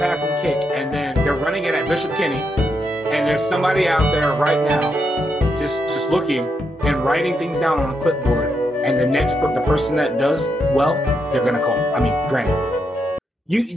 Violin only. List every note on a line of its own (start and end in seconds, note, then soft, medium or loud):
0.00 0.67 F#5 medium
1.16 1.38 E5 medium
1.39 1.62 D5 medium
1.64 1.89 E5 medium
1.87 2.11 G5 medium
2.11 2.34 A5 medium
2.34 2.57 G5 medium
2.58 2.66 F#5 medium
2.83 3.05 E5 medium
3.06 3.75 C#5 medium
4.00 4.21 F#5 loud
4.23 4.31 E5 medium
4.46 4.54 F#5 medium
4.70 4.74 A5 loud
4.82 4.86 G5 loud
4.93 5.28 F#5 loud
5.29 5.42 F#5 medium
5.41 6.36 E5 medium
6.83 7.80 F#4 medium
7.79 8.26 E4 soft
8.26 8.72 D4 medium
8.74 9.19 D4 medium
9.20 9.68 D4 medium
9.67 10.13 C#4 medium
10.13 10.59 C#4 medium
10.60 11.08 C#4 medium
11.07 11.53 F#4 medium
11.53 11.99 F#4 medium
12.01 12.47 F#4 medium
12.47 12.93 F#4 medium
12.94 13.18 F#4 medium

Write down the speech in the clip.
pass, and kick, and then they're running it at Bishop Kenny, And there's somebody out there right now, just just looking and writing things down on a clipboard. And the next per, the person that does well, they're gonna call. I mean, granted, you